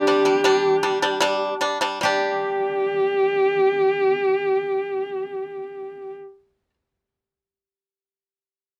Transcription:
0.00 2.03 C4 medium
0.00 2.35 D4 medium
0.00 0.97 E4 medium
0.00 1.62 G4 medium
0.00 2.03 G4 medium
0.07 0.22 G3 medium
0.07 0.23 D4 medium
0.25 0.41 G3 medium
0.25 0.41 D4 medium
0.44 0.75 G3 medium
0.44 0.75 D4 loud
0.83 0.98 G3 medium
0.83 0.98 D4 medium
1.02 1.18 G3 medium
1.02 1.18 D4 medium
1.21 1.53 G3 loud
1.21 1.53 D4 loud
1.61 1.77 G3 medium
1.61 1.78 D4 medium
1.81 1.98 G3 medium
1.81 1.98 D4 medium
2.01 6.70 G3 medium
2.01 6.14 G4 medium
2.01 6.72 G4 medium
2.05 6.74 D4 medium

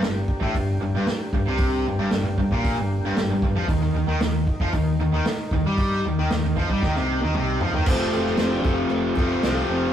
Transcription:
0.00 0.26 G1 medium
0.00 0.24 G2 medium
0.00 3.65 D4 medium
0.00 3.65 G4 medium
0.00 3.65 A#4 medium
0.00 3.65 G5 medium
0.00 snare loud
0.00 open hi-hat medium
0.28 kick medium
0.40 0.53 A1 loud
0.40 0.53 A2 medium
0.40 kick medium
0.54 0.79 G1 medium
0.54 0.76 G2 medium
0.54 kick medium
0.54 open hi-hat medium
0.80 0.92 G1 medium
0.80 0.94 G2 medium
0.93 1.06 G1 medium
0.93 1.06 G2 loud
1.07 muted fingered electric bass stroke soft
1.07 muted distorted electric guitar stroke medium
1.07 snare loud
1.07 open hi-hat medium
1.33 1.45 G1 medium
1.33 1.47 G2 medium
1.33 kick medium
1.46 1.83 C2 medium
1.46 1.84 C3 medium
1.58 kick loud
1.58 open hi-hat medium
1.86 1.98 G1 medium
1.86 1.98 G2 medium
1.99 2.11 G1 medium
1.99 2.10 G2 loud
2.11 2.23 G1 medium
2.11 2.22 G2 medium
2.11 snare loud
2.11 open hi-hat medium
2.23 2.36 G1 medium
2.23 2.37 G2 medium
2.38 2.50 G1 medium
2.38 2.51 G2 medium
2.38 kick medium
2.51 2.75 A#1 medium
2.51 2.77 A#2 medium
2.51 kick medium
2.64 kick medium
2.64 open hi-hat medium
2.77 3.01 G1 medium
2.77 2.98 G2 medium
3.02 3.15 G1 medium
3.02 3.17 G2 loud
3.16 3.27 G1 medium
3.16 3.29 G2 medium
3.16 snare loud
3.16 open hi-hat medium
3.28 3.41 G1 medium
3.28 3.42 G2 medium
3.42 3.53 G1 medium
3.42 3.56 G2 medium
3.42 kick medium
3.54 3.67 F2 medium
3.54 3.68 F3 medium
3.68 3.78 D#2 medium
3.68 3.81 D#3 medium
3.68 7.83 D#4 medium
3.68 7.83 A#4 medium
3.68 7.83 D#5 medium
3.68 kick loud
3.68 open hi-hat medium
3.78 3.92 D#2 medium
3.78 3.93 D#3 medium
3.92 4.06 D#2 medium
3.92 4.06 D#3 medium
4.06 4.17 D#2 medium
4.06 4.20 D#3 loud
4.18 4.44 D#2 medium
4.18 4.42 D#3 medium
4.18 snare loud
4.18 open hi-hat medium
4.47 kick medium
4.60 4.72 F2 medium
4.60 4.73 F3 medium
4.60 kick medium
4.73 4.97 D#2 medium
4.73 4.94 D#3 medium
4.73 kick medium
4.73 open hi-hat medium
4.97 5.11 D#2 medium
4.97 5.11 D#3 medium
5.11 5.24 D#2 medium
5.11 5.25 D#3 loud
5.24 muted fingered electric bass stroke soft
5.24 muted distorted electric guitar stroke medium
5.24 snare loud
5.24 open hi-hat medium
5.51 5.63 D#2 medium
5.51 5.65 D#3 medium
5.51 kick medium
5.63 6.01 G2 medium
5.63 6.04 G3 loud
5.78 kick loud
5.78 open hi-hat soft
5.91 snare soft
6.04 6.17 D#2 medium
6.04 6.18 D#3 medium
6.17 6.29 D#2 medium
6.17 6.30 D#3 medium
6.30 6.43 D#2 medium
6.30 6.43 D#3 medium
6.30 snare loud
6.30 open hi-hat medium
6.44 6.56 D#2 medium
6.44 6.56 D#3 medium
6.56 6.69 F2 medium
6.56 6.69 F3 medium
6.56 kick medium
6.69 6.82 G2 loud
6.69 6.82 G3 medium
6.69 kick medium
6.82 6.95 D#2 medium
6.82 6.94 D#3 loud
6.82 kick medium
6.82 snare medium
6.95 7.21 C2 medium
6.95 7.21 C3 loud
6.95 snare medium
7.20 7.34 D#2 medium
7.20 7.34 D#3 loud
7.20 high tom medium
7.34 7.59 C2 medium
7.34 7.60 C3 medium
7.34 mid tom medium
7.61 7.73 F2 medium
7.61 7.73 F3 loud
7.61 floor tom medium
7.73 7.86 D#2 medium
7.73 7.87 D#3 medium
7.73 floor tom medium
7.86 8.04 F1 loud
7.86 9.16 F2 medium
7.86 9.16 C3 medium
7.86 8.61 F3 medium
7.86 9.16 F3 medium
7.86 8.14 F3 medium
7.86 8.61 A3 soft
7.86 9.16 A3 loud
7.86 8.40 C4 medium
7.86 9.16 C4 medium
7.86 8.14 C4 medium
7.86 9.16 F4 loud
7.86 kick loud
7.86 crash loud
7.86 crash medium
7.90 8.15 F4 medium
7.90 8.12 A4 loud
8.00 snare soft
8.13 8.30 F1 medium
8.13 8.40 C4 medium
8.13 8.41 F4 medium
8.13 8.39 A4 medium
8.26 snare soft
8.37 8.56 F1 medium
8.37 8.65 F3 medium
8.37 8.66 C4 medium
8.37 snare loud
8.37 crash medium
8.41 8.53 C4 medium
8.41 8.65 F4 medium
8.41 8.63 A4 medium
8.55 8.66 D4 medium
8.62 8.81 F1 medium
8.62 8.65 E4 medium
8.62 9.14 A4 medium
8.62 kick medium
8.66 9.18 C4 soft
8.66 9.67 F4 medium
8.66 9.17 F4 soft
8.90 9.08 F1 medium
8.90 9.14 F3 medium
8.90 9.14 A3 soft
8.90 9.14 C4 medium
8.90 crash medium
9.15 9.34 F1 medium
9.15 9.41 F2 medium
9.15 9.42 C3 medium
9.15 9.42 F3 medium
9.15 9.42 A3 medium
9.15 9.42 C4 medium
9.15 9.44 C4 soft
9.15 9.42 F4 loud
9.15 9.44 F4 medium
9.15 9.43 A4 medium
9.15 kick medium
9.43 9.60 C2 medium
9.43 9.92 F2 medium
9.43 9.92 C3 medium
9.43 9.92 F3 medium
9.43 9.92 A3 medium
9.43 9.92 C4 medium
9.43 9.92 F4 medium
9.43 snare loud
9.43 crash medium
9.47 9.92 A4 medium
9.69 9.86 F1 medium
9.69 9.92 C4 medium

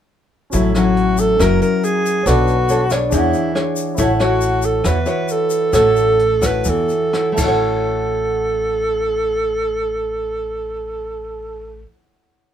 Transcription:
0.50 1.36 A1 medium
0.50 1.37 A2 soft
0.50 0.71 F#3 soft
0.50 1.35 C#4 soft
0.50 0.72 C#4 medium
0.50 1.37 F#4 soft
0.50 1.38 A4 soft
0.50 kick soft
0.50 closed hi-hat medium
0.50 shaker medium
0.54 0.72 E4 medium
0.54 0.78 E4 medium
0.54 1.39 E5 soft
0.75 1.36 F#3 medium
0.75 1.37 C#4 medium
0.75 1.37 E4 medium
0.75 1.21 F#4 medium
0.75 cross-stick soft
0.75 closed hi-hat soft
0.75 shaker soft
0.97 closed hi-hat soft
1.17 1.43 A4 medium
1.17 closed hi-hat soft
1.17 shaker medium
1.36 1.60 F#1 medium
1.36 2.24 F#3 medium
1.36 2.22 C#4 soft
1.36 2.22 C#4 medium
1.36 2.23 E4 soft
1.36 2.23 F#4 soft
1.36 kick medium
1.36 cross-stick medium
1.36 closed hi-hat medium
1.40 2.24 A#4 soft
1.40 2.23 A#4 medium
1.40 1.62 A#4 loud
1.40 2.25 E5 medium
1.40 shaker medium
1.61 1.86 A#4 medium
1.61 closed hi-hat soft
1.61 shaker soft
1.83 2.28 G#4 medium
1.83 closed hi-hat soft
1.83 shaker soft
2.05 closed hi-hat soft
2.05 shaker soft
2.23 3.08 B1 medium
2.23 3.10 B3 medium
2.23 2.54 D4 soft
2.23 2.94 F#4 medium
2.23 3.10 A4 soft
2.23 2.54 A4 medium
2.23 3.11 B4 soft
2.23 3.09 C#5 soft
2.23 kick medium
2.23 cross-stick soft
2.23 closed hi-hat medium
2.23 shaker medium
2.27 2.54 C#5 medium
2.27 3.12 D5 medium
2.47 closed hi-hat soft
2.47 shaker soft
2.69 2.82 D4 soft
2.69 2.82 A4 medium
2.69 2.82 C#5 medium
2.69 closed hi-hat soft
2.69 shaker soft
2.90 3.52 D4 soft
2.90 3.13 D4 medium
2.90 3.52 G#4 medium
2.90 3.52 C#5 medium
2.90 cross-stick medium
2.90 closed hi-hat soft
2.90 shaker medium
3.10 3.32 E2 medium
3.10 3.96 E3 medium
3.10 3.95 D4 medium
3.10 3.74 E4 medium
3.10 3.96 G#4 soft
3.10 3.97 C#5 soft
3.10 kick medium
3.10 closed hi-hat medium
3.10 shaker medium
3.15 3.98 F#5 medium
3.33 closed hi-hat soft
3.33 shaker soft
3.55 3.96 D4 medium
3.55 3.96 G#4 soft
3.55 3.97 C#5 medium
3.55 cross-stick soft
3.55 closed hi-hat soft
3.76 closed hi-hat soft
3.76 shaker medium
3.95 4.81 A1 medium
3.95 4.83 A3 medium
3.95 7.31 E4 soft
3.95 4.11 E4 medium
3.95 7.35 A4 soft
3.95 kick medium
3.95 closed hi-hat soft
3.95 shaker medium
3.99 4.23 E4 medium
3.99 4.11 F#4 medium
3.99 7.36 C#5 soft
3.99 4.12 C#5 medium
3.99 7.37 F#5 soft
4.20 4.81 E4 medium
4.20 4.82 F#4 medium
4.20 4.67 F#4 loud
4.20 4.82 C#5 medium
4.20 cross-stick soft
4.20 closed hi-hat soft
4.20 shaker soft
4.41 closed hi-hat soft
4.41 shaker soft
4.62 4.88 A4 medium
4.62 closed hi-hat soft
4.62 shaker medium
4.84 5.05 E2 medium
4.84 5.71 E3 medium
4.84 4.98 E4 medium
4.84 4.98 F#4 medium
4.84 5.08 B4 medium
4.84 4.98 C#5 medium
4.84 kick medium
4.84 cross-stick medium
4.84 closed hi-hat medium
4.84 shaker medium
5.06 5.70 E4 medium
5.06 5.70 F#4 medium
5.06 5.70 C#5 medium
5.06 closed hi-hat soft
5.06 shaker soft
5.10 5.33 B4 medium
5.28 5.74 A4 medium
5.28 closed hi-hat soft
5.28 shaker soft
5.50 closed hi-hat soft
5.50 shaker medium
5.72 6.62 A1 medium
5.72 6.63 A3 medium
5.72 6.19 E4 medium
5.72 6.19 F#4 medium
5.72 6.47 A4 loud
5.72 6.19 C#5 medium
5.72 kick soft
5.72 cross-stick medium
5.72 closed hi-hat medium
5.72 shaker medium
5.96 closed hi-hat soft
5.96 shaker soft
6.19 closed hi-hat soft
6.41 7.10 E4 soft
6.41 7.10 F#4 medium
6.41 7.10 C#5 medium
6.41 kick medium
6.41 cross-stick medium
6.41 closed hi-hat soft
6.41 shaker medium
6.46 6.71 B4 medium
6.64 6.88 E2 medium
6.64 7.39 E3 medium
6.64 kick medium
6.64 closed hi-hat medium
6.64 shaker medium
6.70 7.40 A4 medium
6.89 closed hi-hat soft
6.89 shaker soft
7.13 7.37 E4 soft
7.13 7.39 F#4 medium
7.13 7.39 C#5 medium
7.13 cross-stick medium
7.13 closed hi-hat soft
7.32 11.82 A3 medium
7.32 11.78 E4 soft
7.32 11.82 A4 soft
7.37 11.84 A1 medium
7.37 11.88 E4 medium
7.37 11.86 A4 medium
7.37 11.86 C#5 soft
7.37 kick medium
7.37 crash medium
7.37 shaker medium
7.43 11.93 F#4 medium
7.43 11.90 F#5 medium
7.48 11.98 C#5 medium

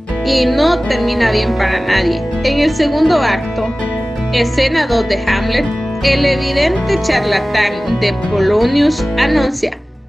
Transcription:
0.07 1.16 A1 medium
0.07 0.85 E3 medium
0.07 0.44 A3 medium
0.07 0.45 B3 medium
0.07 0.46 E4 medium
0.07 0.46 B4 medium
0.45 0.66 A3 medium
0.45 0.66 B3 medium
0.45 0.65 E4 medium
0.45 0.64 B4 medium
0.66 0.82 B3 soft
0.66 0.83 E4 soft
0.66 0.83 B4 soft
0.83 1.22 G#3 loud
0.83 1.03 A3 medium
0.83 1.03 B3 medium
0.83 1.04 E4 medium
0.83 1.02 B4 medium
1.03 1.21 B3 soft
1.03 1.21 E4 soft
1.03 1.20 B4 soft
1.20 1.67 B1 medium
1.20 1.96 F#3 loud
1.20 1.41 A3 medium
1.20 1.41 B3 medium
1.20 1.41 E4 medium
1.20 1.39 B4 medium
1.40 1.79 B3 soft
1.40 1.78 E4 soft
1.40 1.77 B4 soft
1.57 3.05 B3 medium
1.78 1.93 B3 soft
1.78 1.94 E4 soft
1.78 1.94 B4 soft
1.94 2.25 A1 medium
1.94 2.68 E3 medium
1.94 2.30 A3 medium
1.94 2.31 B3 medium
1.94 2.32 E4 medium
1.94 2.67 A4 medium
1.94 2.32 B4 medium
2.31 2.62 E1 medium
2.31 2.52 A3 medium
2.31 2.52 B3 medium
2.31 2.52 E4 medium
2.31 2.50 B4 medium
2.51 2.68 B3 soft
2.51 2.69 E4 soft
2.51 2.68 B4 soft
2.68 2.99 G#1 medium
2.68 3.03 A3 medium
2.68 3.05 B3 medium
2.68 3.05 E4 medium
2.68 3.78 A4 medium
2.68 3.06 B4 medium
3.04 4.12 A1 medium
3.04 3.41 A3 medium
3.04 3.42 B3 medium
3.04 3.42 E4 medium
3.04 3.43 B4 medium
3.42 3.62 A3 medium
3.42 3.63 B3 medium
3.42 3.62 E4 medium
3.42 3.61 B4 medium
3.62 3.79 B3 soft
3.62 3.79 E4 soft
3.62 3.79 B4 medium
3.79 4.00 A3 medium
3.79 4.00 B3 medium
3.79 4.00 E4 medium
3.79 4.90 A4 medium
3.79 3.98 B4 medium
3.99 4.14 B3 soft
3.99 4.16 E4 soft
3.99 4.16 B4 soft
4.15 4.63 B1 medium
4.15 4.36 A3 medium
4.15 4.36 B3 medium
4.15 4.37 E4 medium
4.15 4.35 B4 medium
4.36 4.75 B3 soft
4.36 4.74 E4 soft
4.36 4.72 B4 medium
4.53 7.50 B3 medium
4.73 4.90 B3 soft
4.73 4.90 E4 soft
4.73 4.90 B4 medium
4.89 5.20 A1 medium
4.89 5.25 A3 medium
4.89 5.27 B3 medium
4.89 5.27 E4 medium
4.89 5.64 A4 medium
4.89 5.28 B4 medium
5.27 5.58 E1 medium
5.27 5.63 A3 medium
5.27 5.64 B3 medium
5.27 5.65 E4 medium
5.27 5.65 B4 medium
5.63 5.94 A1 medium
5.63 6.01 A3 medium
5.63 6.02 B3 medium
5.63 6.02 E4 medium
5.63 6.10 A4 medium
5.63 6.03 B4 medium
6.01 7.08 B1 medium
6.01 6.39 B2 medium
6.01 6.39 D#3 medium
6.01 6.78 F#3 medium
6.01 6.37 F#3 medium
6.01 6.38 B3 medium
6.01 6.39 D#4 medium
6.01 6.40 B4 medium
6.38 6.59 F#3 soft
6.38 6.59 B3 medium
6.38 6.58 D#4 medium
6.38 6.57 B4 medium
6.58 6.74 F#3 soft
6.58 6.75 B3 soft
6.58 6.75 D#4 soft
6.58 6.75 B4 soft
6.75 6.96 B2 medium
6.75 6.96 D#3 medium
6.75 6.96 F#3 medium
6.75 7.11 A3 loud
6.75 6.96 B3 medium
6.75 6.96 D#4 medium
6.75 6.96 E4 medium
6.75 6.95 B4 medium
6.96 7.10 F#3 soft
6.96 7.11 B3 soft
6.96 7.12 D#4 soft
6.96 7.86 F#4 medium
6.96 7.13 B4 soft
7.11 7.59 C#2 medium
7.11 7.32 F#3 medium
7.11 7.88 G#3 loud
7.11 7.32 B3 medium
7.11 7.32 D#4 medium
7.11 7.31 B4 medium
7.32 7.71 F#3 soft
7.32 7.70 B3 soft
7.32 7.70 D#4 soft
7.32 7.69 B4 soft
7.50 9.38 B3 medium
7.70 7.84 F#3 soft
7.70 7.85 B3 soft
7.70 7.87 D#4 medium
7.70 7.87 B4 soft
7.85 8.17 B1 medium
7.85 8.22 F#3 medium
7.85 8.61 F#3 medium
7.85 8.22 B3 medium
7.85 8.23 D#4 medium
7.85 8.60 F#4 medium
7.85 8.23 B4 medium
8.22 8.54 F#1 medium
8.22 8.43 B2 medium
8.22 8.43 D#3 medium
8.22 8.44 F#3 medium
8.22 8.44 B3 medium
8.22 8.44 D#4 medium
8.22 8.43 B4 medium
8.44 8.58 F#3 soft
8.44 8.60 B3 soft
8.44 8.61 D#4 soft
8.44 8.61 B4 soft
8.59 8.91 G#1 medium
8.59 8.97 F#3 medium
8.59 8.98 B3 medium
8.59 8.98 D#4 medium
8.59 9.06 F#4 medium
8.59 8.98 B4 medium
8.97 9.47 A1 medium
8.97 9.47 E3 medium
8.97 9.33 A3 medium
8.97 9.34 C#4 medium
8.97 9.35 E4 medium
8.97 9.35 B4 medium
9.34 9.47 A3 medium
9.34 9.47 C#4 medium
9.34 9.47 E4 medium
9.34 9.47 B4 medium

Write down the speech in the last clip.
y no termina bien para nadie. En el segundo acto, escena 2 de Hamlet, el evidente charlatán de Polonius anuncia,